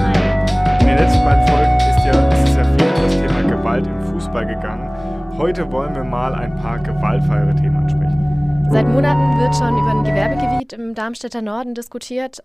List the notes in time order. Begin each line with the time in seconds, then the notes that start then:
Already playing: G1 F#3 G3 D4 B4 G5
0.14 snare, closed hi-hat, tambourine
0.18 E5
0.47 F#5, closed hi-hat, tambourine
0.65 snare, tambourine
0.79 B1 B2 B3 D4, kick, closed hi-hat, tambourine
0.84 C#5 F#5
0.97 snare, tambourine
1.13 kick, closed hi-hat, tambourine, triangle
1.31 kick, tambourine
1.46 snare, closed hi-hat, tambourine
1.64 tambourine
1.79 closed hi-hat, tambourine
1.98 kick, tambourine, triangle
2.12 C#2 C#3 B3 E4 C#5, closed hi-hat, tambourine
2.31 snare, tambourine
2.46 closed hi-hat, tambourine
2.64 tambourine
2.79 F#3 C#4 E4 B4, snare, closed hi-hat, tambourine
2.95 F#1, snare, tambourine, triangle
3.11 closed hi-hat, tambourine
3.28 snare, tambourine
3.44 E1 D3 E3 F#3 G3 D4 F#4 F#5
8.71 D1 D3 B3 C#4 F#4
9.06 A#5
9.71 B5
10.04 E5
10.36 F#5